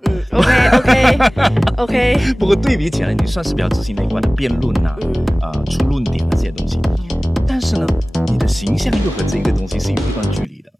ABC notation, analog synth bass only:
X:1
M:4/4
L:1/16
Q:1/4=115
K:Ephr
V:1 name="Analog synth bass" clef=bass
A,,, z A,,, A,,, A,,, z A,,, A,,, A,,, z G,,, A,,, A,,, z A,,, A,,, | A,,, z A,,, A,,, A,,, z A,,, A,,, A,,, z G,,, A,,, A,,, z A,,, A,,, | E,,, z E,,, E,,, E,,, z E,,, E,,, E,,, z D,,, E,,, E,,, z E,,, E,,, | E,,, z E,,, E,,, E,,, z E,,, E,,, E,,, z E,,, E,, E,,, z E,, B,,, |
G,,, z G,,, G,,, G,,, z G,,, G,,, G,,, z F,,, G,,, G,,, z G,,, G,,, |]